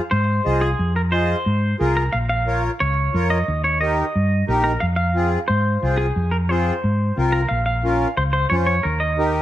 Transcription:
0.11 0.39 G#2 medium
0.11 0.63 C5 medium
0.45 0.73 C2 loud
0.45 0.69 F4 medium
0.45 0.69 G#4 medium
0.45 0.69 D#5 medium
0.61 0.96 G#4 medium
0.79 1.33 F2 medium
0.96 1.01 A#4 medium
1.12 1.36 F4 medium
1.12 1.36 G#4 medium
1.12 1.76 C5 medium
1.12 1.36 D#5 medium
1.46 1.73 G#2 medium
1.79 2.07 C2 loud
1.79 2.03 F4 medium
1.79 2.03 G#4 medium
1.79 2.03 A#4 medium
1.97 2.14 A#4 medium
2.13 2.68 A#1 loud
2.13 2.18 F5 loud
2.29 2.61 F5 medium
2.47 2.71 F4 medium
2.47 2.71 A#4 medium
2.47 2.71 C#5 medium
2.80 3.08 C#2 medium
2.80 3.30 C#5 medium
3.14 3.41 F2 loud
3.14 3.38 F4 medium
3.14 3.38 A#4 medium
3.14 3.38 C#5 medium
3.30 3.62 D#5 medium
3.48 4.02 D#2 medium
3.64 3.80 C#5 medium
3.81 4.05 D#4 medium
3.81 4.05 G4 medium
3.81 4.05 A#4 medium
3.81 4.44 D#5 medium
4.15 4.42 G2 medium
4.48 4.75 A#1 loud
4.48 4.72 D#4 medium
4.48 4.72 G4 medium
4.48 4.72 A#4 medium
4.64 4.80 A#4 medium
4.80 5.36 F2 medium
4.80 4.85 F5 loud
4.96 5.29 F5 medium
5.15 5.39 C4 medium
5.15 5.39 F4 medium
5.15 5.39 G#4 medium
5.48 5.76 G#2 medium
5.48 5.95 C5 medium
5.82 6.10 C2 loud
5.82 6.06 C4 medium
5.82 6.06 F4 medium
5.82 6.06 G#4 medium
5.97 6.33 G#4 medium
6.16 6.70 F2 medium
6.31 6.36 A#4 medium
6.49 6.73 C4 medium
6.49 6.74 F4 medium
6.49 6.74 G#4 medium
6.49 7.17 C5 medium
6.84 7.11 G#2 medium
7.17 7.44 C2 loud
7.17 7.41 C4 medium
7.17 7.41 F4 medium
7.17 7.41 A#4 medium
7.32 7.51 A#4 medium
7.49 8.04 A#1 loud
7.49 7.65 F5 medium
7.66 8.17 F5 medium
7.84 8.08 C#4 medium
7.84 8.08 F4 medium
7.84 8.08 A#4 medium
8.17 8.44 C#2 medium
8.17 8.22 C5 medium
8.33 8.49 C5 medium
8.50 8.78 F2 loud
8.50 8.75 C#4 medium
8.50 8.75 F4 medium
8.50 8.75 C5 medium
8.50 8.55 C#5 medium
8.67 8.85 C#5 medium
8.83 9.39 D#2 loud
8.83 9.01 A#4 medium
9.00 9.41 D#5 medium
9.18 9.41 D#4 medium
9.18 9.41 G4 medium
9.18 9.41 A#4 medium

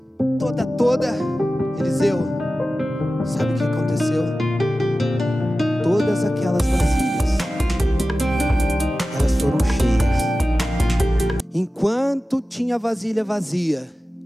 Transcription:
0.19 1.19 C3 medium
0.19 0.35 C4 medium
0.40 1.38 D#3 medium
0.40 0.78 D4 medium
0.60 1.58 G3 medium
0.80 1.17 D#4 medium
1.00 2.00 C5 medium
1.20 1.78 C3 medium
1.20 1.36 F4 medium
1.39 1.98 D#3 medium
1.39 1.55 G4 medium
1.59 2.18 G3 medium
1.59 1.75 G4 medium
1.80 2.78 C3 medium
1.80 1.96 C4 loud
2.00 2.98 D#3 medium
2.00 2.37 D4 medium
2.19 3.18 G3 medium
2.40 2.77 D#4 medium
2.60 3.40 C5 medium
2.79 3.40 C3 medium
2.79 3.36 C4 medium
3.00 3.40 D#3 medium
3.20 3.40 G3 medium
3.39 4.38 A#2 medium
3.39 3.56 C4 loud
3.60 4.58 D3 medium
3.60 3.97 D4 medium
3.80 4.78 F3 medium
4.00 4.37 D#4 medium
4.20 5.20 A#3 medium
4.40 4.98 A#2 medium
4.40 4.55 F4 medium
4.60 5.60 D3 loud
4.60 4.76 G4 medium
4.80 5.39 F3 medium
4.80 4.96 G4 medium
5.00 5.98 A#2 medium
5.00 5.16 C4 loud
5.20 5.57 D4 medium
5.40 6.38 F3 medium
5.59 5.97 D#4 medium
5.80 6.60 A#3 medium
5.99 6.60 A#2 medium
5.99 6.56 D4 medium
6.20 6.60 D3 medium
6.40 6.60 F3 medium
6.59 6.79 C2 loud
6.59 7.58 C3 medium
6.59 9.76 D#3 medium
6.59 6.75 C4 loud
6.59 9.76 G4 medium
6.59 9.76 C5 medium
6.59 11.40 G5 loud
6.59 7.36 G5 loud
6.59 kick loud
6.59 closed hi-hat medium
6.59 crash loud
6.80 6.99 C2 loud
6.80 7.78 D#3 medium
6.80 7.17 D4 medium
6.80 kick loud
6.80 closed hi-hat medium
6.99 7.98 G3 medium
6.99 closed hi-hat medium
7.20 7.39 C2 loud
7.20 7.57 D#4 medium
7.20 kick loud
7.20 closed hi-hat medium
7.40 8.40 C5 medium
7.40 7.77 F5 medium
7.40 snare loud
7.40 clap medium
7.40 closed hi-hat medium
7.60 7.79 C2 loud
7.60 8.18 C3 medium
7.60 7.76 F4 medium
7.60 kick loud
7.60 closed hi-hat medium
7.70 snare medium
7.79 8.47 C2 loud
7.79 8.38 D#3 medium
7.79 7.95 G4 medium
7.79 kick loud
7.79 closed hi-hat medium
7.99 8.58 G3 medium
7.99 8.15 G4 medium
7.99 closed hi-hat medium
8.10 cross-stick loud
8.20 9.18 C3 medium
8.20 8.36 C4 loud
8.20 8.96 G5 loud
8.20 closed hi-hat medium
8.40 9.38 D#3 medium
8.40 8.77 D4 medium
8.40 closed hi-hat medium
8.50 8.88 C2 loud
8.50 kick medium
8.59 9.58 G3 medium
8.59 closed hi-hat medium
8.70 closed hi-hat soft
8.80 9.17 D#4 medium
8.80 closed hi-hat medium
9.00 9.80 C5 medium
9.00 snare loud
9.00 clap medium
9.00 closed hi-hat medium
9.19 9.51 C2 loud
9.19 9.80 C3 medium
9.19 9.76 C4 loud
9.19 kick loud
9.19 closed hi-hat medium
9.40 9.80 D#3 loud
9.40 closed hi-hat medium
9.50 9.59 G3 loud
9.60 9.79 C2 loud
9.60 9.80 G3 medium
9.60 9.79 G#5 medium
9.60 kick loud
9.60 closed hi-hat medium
9.70 cross-stick loud
9.79 9.99 A#1 loud
9.79 10.78 A#2 medium
9.79 9.95 C4 loud
9.79 11.40 F4 medium
9.79 11.40 A#4 medium
9.79 11.40 D5 medium
9.79 10.56 G5 loud
9.79 kick loud
9.79 closed hi-hat medium
10.00 10.19 F2 loud
10.00 10.98 D3 medium
10.00 10.37 D4 medium
10.00 kick loud
10.00 closed hi-hat medium
10.19 11.18 F3 medium
10.19 closed hi-hat medium
10.40 10.78 A#1 loud
10.40 10.77 D#4 medium
10.40 kick loud
10.40 closed hi-hat medium
10.59 11.40 A#3 medium
10.59 10.97 F5 medium
10.59 snare loud
10.59 clap medium
10.59 closed hi-hat medium
10.80 10.99 A#1 loud
10.80 11.38 A#2 medium
10.80 10.96 F4 medium
10.80 kick loud
10.80 closed hi-hat medium
10.90 snare medium
11.00 11.40 A#1 loud
11.00 11.40 D3 loud
11.00 11.16 G4 medium
11.00 kick loud
11.00 closed hi-hat medium
11.20 11.40 F3 medium
11.20 11.36 G4 medium
11.20 closed hi-hat medium
11.30 cross-stick loud

